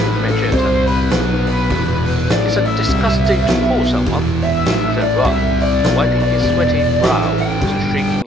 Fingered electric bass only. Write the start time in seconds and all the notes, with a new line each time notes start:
Already playing: A1
0.52 C2
1.12 B1
1.71 E1
2.30 A1
2.89 C2
3.47 B1
4.06 E1
4.66 A1
5.25 C2
5.84 B1
6.44 E1
7.03 A1
7.62 G1